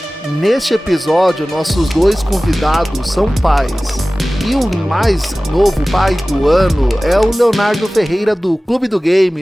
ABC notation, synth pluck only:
X:1
M:4/4
L:1/8
Q:"Swing 16ths" 1/4=144
K:Gm
V:1 name="Synth pluck"
d d d d d d d d | z8 | z8 | z8 |
z8 |]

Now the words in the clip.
Neste episódio, nossos dois convidados são pais. E o mais novo pai do ano é o Leonardo Ferreira do Clube do Game.